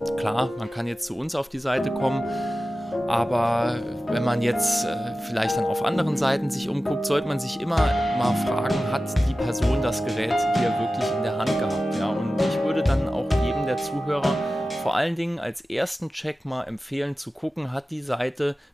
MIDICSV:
0, 0, Header, 1, 4, 480
1, 0, Start_track
1, 0, Key_signature, -4, "major"
1, 0, Tempo, 923077
1, 206, Time_signature, 4, 2, 24, 8
1, 7759, End_track
2, 0, Start_track
2, 0, Title_t, "Felt piano"
2, 0, Program_c, 0, 0
2, 0, Control_c, 0, 64, 127
2, 0, Note_on_c, 0, 44, 42
2, 0, Note_on_c, 0, 51, 37
2, 0, Note_on_c, 0, 60, 48
2, 0, Note_on_c, 0, 61, 43
2, 0, Note_on_c, 0, 68, 47
2, 0, Note_on_c, 0, 70, 59
2, 0, Note_on_c, 0, 75, 63
2, 0, Note_on_c, 0, 77, 62
2, 200, Note_on_c, 0, 72, 64
2, 209, Note_on_c, 0, 65, 54
2, 214, Note_off_c, 0, 61, 0
2, 214, Control_c, 0, 64, 0
2, 215, Note_off_c, 0, 51, 0
2, 216, Note_off_c, 0, 75, 0
2, 217, Note_off_c, 0, 60, 0
2, 217, Note_off_c, 0, 68, 0
2, 217, Note_off_c, 0, 77, 0
2, 218, Note_off_c, 0, 44, 0
2, 218, Note_off_c, 0, 70, 0
2, 318, Control_c, 0, 64, 127
2, 907, Note_off_c, 0, 65, 0
2, 920, Note_on_c, 0, 75, 71
2, 921, Note_on_c, 0, 53, 43
2, 926, Note_on_c, 0, 56, 38
2, 926, Note_on_c, 0, 60, 47
2, 929, Note_on_c, 0, 67, 54
2, 945, Note_off_c, 0, 72, 0
2, 1039, Note_off_c, 0, 67, 0
2, 1040, Note_on_c, 0, 77, 69
2, 1047, Note_off_c, 0, 75, 0
2, 1049, Note_on_c, 0, 68, 53
2, 1067, Note_off_c, 0, 77, 0
2, 1076, Note_off_c, 0, 68, 0
2, 1157, Note_on_c, 0, 77, 66
2, 1167, Note_on_c, 0, 68, 51
2, 1243, Note_off_c, 0, 53, 0
2, 1245, Note_off_c, 0, 56, 0
2, 1246, Note_off_c, 0, 60, 0
2, 1501, Note_off_c, 0, 77, 0
2, 1506, Note_off_c, 0, 68, 0
2, 1518, Note_on_c, 0, 73, 64
2, 1528, Note_on_c, 0, 65, 51
2, 1638, Note_on_c, 0, 72, 67
2, 1639, Note_off_c, 0, 65, 0
2, 1646, Note_off_c, 0, 73, 0
2, 1648, Note_on_c, 0, 65, 51
2, 1693, Note_off_c, 0, 72, 0
2, 1702, Note_off_c, 0, 65, 0
2, 1875, Note_on_c, 0, 72, 61
2, 1886, Note_on_c, 0, 63, 49
2, 2104, Note_off_c, 0, 72, 0
2, 2109, Note_off_c, 0, 63, 0
2, 2118, Note_on_c, 0, 75, 77
2, 2122, Note_on_c, 0, 51, 42
2, 2126, Note_on_c, 0, 56, 40
2, 2129, Note_on_c, 0, 58, 48
2, 2129, Note_on_c, 0, 68, 60
2, 2133, Control_c, 0, 64, 0
2, 2217, Control_c, 0, 64, 127
2, 2345, Note_off_c, 0, 75, 0
2, 2351, Note_off_c, 0, 68, 0
2, 2356, Note_on_c, 0, 77, 75
2, 2367, Note_on_c, 0, 68, 56
2, 2823, Note_off_c, 0, 51, 0
2, 2825, Note_off_c, 0, 56, 0
2, 2826, Note_off_c, 0, 68, 0
2, 2827, Note_off_c, 0, 58, 0
2, 2832, Note_on_c, 0, 79, 73
2, 2845, Note_on_c, 0, 70, 60
2, 2856, Note_off_c, 0, 77, 0
2, 3079, Note_on_c, 0, 51, 39
2, 3082, Note_on_c, 0, 55, 34
2, 3085, Note_on_c, 0, 58, 41
2, 3092, Control_c, 0, 64, 0
2, 3169, Control_c, 0, 64, 127
2, 3538, Note_off_c, 0, 79, 0
2, 3545, Note_off_c, 0, 70, 0
2, 3564, Note_on_c, 0, 67, 56
2, 3564, Note_on_c, 0, 75, 70
2, 3782, Note_off_c, 0, 51, 0
2, 3783, Note_off_c, 0, 55, 0
2, 3785, Note_off_c, 0, 58, 0
2, 4025, Note_off_c, 0, 67, 0
2, 4042, Note_on_c, 0, 77, 99
2, 4046, Note_on_c, 0, 68, 79
2, 4054, Control_c, 0, 64, 0
2, 4060, Note_off_c, 0, 75, 0
2, 4132, Control_c, 0, 64, 127
2, 4281, Note_on_c, 0, 44, 51
2, 4285, Note_on_c, 0, 53, 48
2, 4289, Note_on_c, 0, 60, 52
2, 4385, Note_off_c, 0, 68, 0
2, 4402, Note_on_c, 0, 75, 81
2, 4403, Note_on_c, 0, 67, 65
2, 4415, Note_off_c, 0, 77, 0
2, 4512, Note_off_c, 0, 75, 0
2, 4516, Note_off_c, 0, 67, 0
2, 4520, Note_on_c, 0, 75, 87
2, 4521, Note_on_c, 0, 68, 73
2, 4863, Note_off_c, 0, 68, 0
2, 4881, Note_on_c, 0, 72, 87
2, 4884, Note_on_c, 0, 63, 63
2, 4894, Note_off_c, 0, 75, 0
2, 4983, Note_off_c, 0, 44, 0
2, 4985, Note_off_c, 0, 53, 0
2, 4987, Note_off_c, 0, 60, 0
2, 4997, Note_off_c, 0, 63, 0
2, 5000, Note_on_c, 0, 75, 84
2, 5004, Note_on_c, 0, 68, 68
2, 5007, Note_off_c, 0, 72, 0
2, 5345, Note_off_c, 0, 68, 0
2, 5360, Note_on_c, 0, 77, 115
2, 5364, Note_on_c, 0, 68, 76
2, 5374, Note_off_c, 0, 75, 0
2, 5704, Note_off_c, 0, 68, 0
2, 5723, Note_on_c, 0, 75, 88
2, 5728, Note_on_c, 0, 67, 70
2, 5734, Note_off_c, 0, 77, 0
2, 5950, Note_off_c, 0, 67, 0
2, 5955, Note_off_c, 0, 75, 0
2, 5961, Note_on_c, 0, 51, 56
2, 5963, Note_on_c, 0, 75, 91
2, 5964, Note_on_c, 0, 55, 49
2, 5968, Note_on_c, 0, 61, 59
2, 5970, Note_on_c, 0, 67, 75
2, 5972, Control_c, 0, 64, 0
2, 6060, Control_c, 0, 64, 127
2, 6304, Note_off_c, 0, 75, 0
2, 6307, Note_off_c, 0, 67, 0
2, 6317, Note_on_c, 0, 72, 74
2, 6323, Note_on_c, 0, 63, 58
2, 6436, Note_off_c, 0, 63, 0
2, 6439, Note_on_c, 0, 73, 87
2, 6445, Note_off_c, 0, 72, 0
2, 6448, Note_on_c, 0, 67, 64
2, 6906, Note_off_c, 0, 67, 0
2, 6918, Note_on_c, 0, 75, 87
2, 6928, Note_on_c, 0, 67, 65
2, 6937, Note_off_c, 0, 73, 0
2, 7382, Note_off_c, 0, 75, 0
2, 7387, Note_off_c, 0, 67, 0
2, 7398, Note_on_c, 0, 75, 88
2, 7409, Note_on_c, 0, 67, 65
2, 7759, Note_off_c, 0, 51, 0
2, 7759, Note_off_c, 0, 55, 0
2, 7759, Note_off_c, 0, 61, 0
2, 7759, Note_off_c, 0, 67, 0
2, 7759, Note_off_c, 0, 75, 0
2, 7759, End_track
3, 0, Start_track
3, 0, Title_t, "Steel-string acoustic guitar"
3, 0, Program_c, 1, 25
3, 4041, Note_on_c, 1, 44, 76
3, 4044, Note_on_c, 1, 68, 68
3, 4280, Note_on_c, 1, 56, 58
3, 4525, Note_on_c, 1, 60, 52
3, 4996, Note_off_c, 1, 68, 0
3, 5002, Note_on_c, 1, 68, 64
3, 5475, Note_off_c, 1, 56, 0
3, 5480, Note_off_c, 1, 60, 0
3, 5481, Note_on_c, 1, 56, 57
3, 5482, Note_off_c, 1, 68, 0
3, 5486, Note_on_c, 1, 60, 58
3, 5489, Note_on_c, 1, 68, 62
3, 5962, Note_on_c, 1, 51, 85
3, 5964, Note_off_c, 1, 44, 0
3, 5965, Note_off_c, 1, 68, 0
3, 5967, Note_on_c, 1, 67, 62
3, 6012, Note_off_c, 1, 56, 0
3, 6014, Note_off_c, 1, 60, 0
3, 6200, Note_on_c, 1, 58, 56
3, 6439, Note_on_c, 1, 61, 57
3, 6912, Note_off_c, 1, 67, 0
3, 6918, Note_on_c, 1, 67, 68
3, 7400, Note_off_c, 1, 58, 0
3, 7402, Note_off_c, 1, 67, 0
3, 7403, Note_off_c, 1, 61, 0
3, 7403, Note_on_c, 1, 58, 60
3, 7405, Note_on_c, 1, 61, 56
3, 7409, Note_on_c, 1, 67, 63
3, 7759, Note_off_c, 1, 51, 0
3, 7759, Note_off_c, 1, 58, 0
3, 7759, Note_off_c, 1, 61, 0
3, 7759, Note_off_c, 1, 67, 0
3, 7759, End_track
4, 0, Start_track
4, 0, Title_t, "Drums"
4, 4044, Note_on_c, 9, 36, 100
4, 4045, Note_on_c, 9, 49, 83
4, 4096, Note_off_c, 9, 36, 0
4, 4097, Note_off_c, 9, 49, 0
4, 4287, Note_on_c, 9, 42, 59
4, 4339, Note_off_c, 9, 42, 0
4, 4522, Note_on_c, 9, 42, 71
4, 4527, Note_on_c, 9, 38, 102
4, 4574, Note_off_c, 9, 42, 0
4, 4579, Note_off_c, 9, 38, 0
4, 4765, Note_on_c, 9, 36, 79
4, 4768, Note_on_c, 9, 42, 77
4, 4817, Note_off_c, 9, 36, 0
4, 4820, Note_off_c, 9, 42, 0
4, 5003, Note_on_c, 9, 42, 77
4, 5004, Note_on_c, 9, 36, 84
4, 5055, Note_off_c, 9, 42, 0
4, 5056, Note_off_c, 9, 36, 0
4, 5244, Note_on_c, 9, 42, 70
4, 5296, Note_off_c, 9, 42, 0
4, 5486, Note_on_c, 9, 42, 80
4, 5490, Note_on_c, 9, 38, 109
4, 5538, Note_off_c, 9, 42, 0
4, 5542, Note_off_c, 9, 38, 0
4, 5723, Note_on_c, 9, 42, 77
4, 5775, Note_off_c, 9, 42, 0
4, 5963, Note_on_c, 9, 42, 85
4, 6015, Note_off_c, 9, 42, 0
4, 6084, Note_on_c, 9, 42, 49
4, 6136, Note_off_c, 9, 42, 0
4, 6206, Note_on_c, 9, 42, 60
4, 6258, Note_off_c, 9, 42, 0
4, 6445, Note_on_c, 9, 42, 72
4, 6450, Note_on_c, 9, 38, 102
4, 6497, Note_off_c, 9, 42, 0
4, 6502, Note_off_c, 9, 38, 0
4, 6685, Note_on_c, 9, 36, 75
4, 6688, Note_on_c, 9, 42, 75
4, 6737, Note_off_c, 9, 36, 0
4, 6740, Note_off_c, 9, 42, 0
4, 6920, Note_on_c, 9, 42, 76
4, 6924, Note_on_c, 9, 36, 89
4, 6972, Note_off_c, 9, 42, 0
4, 6976, Note_off_c, 9, 36, 0
4, 7163, Note_on_c, 9, 42, 76
4, 7215, Note_off_c, 9, 42, 0
4, 7403, Note_on_c, 9, 42, 81
4, 7407, Note_on_c, 9, 38, 105
4, 7455, Note_off_c, 9, 42, 0
4, 7459, Note_off_c, 9, 38, 0
4, 7644, Note_on_c, 9, 42, 78
4, 7696, Note_off_c, 9, 42, 0
4, 7759, End_track
0, 0, End_of_file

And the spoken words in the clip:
klar, man kann jetzt zu uns auf die Seite kommen, aber wenn man jetzt äh, vielleicht dann auf anderen Seiten sich umguckt, sollte man sich immer mal fragen, hat die Person das Gerät hier wirklich in der Hand gehabt? Ja, und ich würde dann auch jedem der Zuhörer vor allen Dingen als ersten Check mal empfehlen zu gucken, hat die Seite